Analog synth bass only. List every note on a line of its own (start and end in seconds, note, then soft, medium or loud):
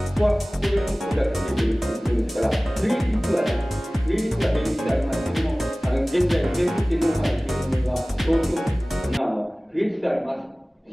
0.00 0.46 F#1 medium
0.53 0.81 F#1 loud
0.87 0.96 F#1 loud
1.11 1.19 C#2 medium
1.35 1.43 F#1 loud
1.48 1.76 C#2 loud
1.82 1.90 C#2 loud
2.42 2.70 C#2 loud
2.76 2.85 C#2 loud
3.13 3.20 G#1 loud
3.24 3.32 F2 loud
3.71 3.79 G#1 medium
4.31 4.59 A#1 loud
4.65 4.74 A#1 loud
4.89 4.97 F2 medium
5.13 5.21 A#1 loud
5.26 5.54 F2 loud
5.60 5.68 A#1 loud
6.20 6.48 G#1 loud
6.54 6.63 G#1 loud
7.15 7.43 G#1 medium
7.49 8.02 F#1 loud
8.09 8.37 F#1 loud
8.43 8.52 F#1 loud
8.67 8.75 C#2 medium
8.90 8.99 F#1 medium
9.04 9.17 C#2 medium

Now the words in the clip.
ここはここよりもこれだけ増えてるっていうことですから、増え率は増え率は減りつつありますけれども、あの、現在、依然として農家の収入は総所得っていうのは、あの、増えつつあります。